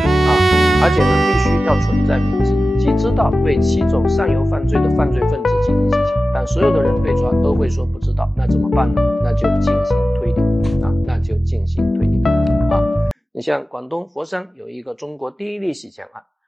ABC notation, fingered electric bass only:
X:1
M:4/4
L:1/16
Q:1/4=128
K:G
V:1 name="Fingered electric bass" clef=bass
D,,3 F,, E,,2 D,,2 G,,, D,, z B,,, F,,, z G,,, A,,, | G,,,4 B,,,3 B,,, A,,,2 G,,, F,,, =F,,,2 E,,,2 | E,,,4 G,,,3 B,,, D,,2 C,, B,,, A,,, z A,,, _A,,, | G,,,4 B,,,3 B,,, A,,,2 G,,, F,,, =F,,,2 E,,,2 |
E,,,4 G,,,3 B,,, D,, z C,,2 B,,, z A,,, _A,,, | G,,,4 B,,,3 B,,, A,,,2 G,,, F,,, =F,,,2 E,,,2 | E,,,4- E,,, z G,,, B,,, D,,2 C,, B,,, A,,, z A,,, _A,,, |]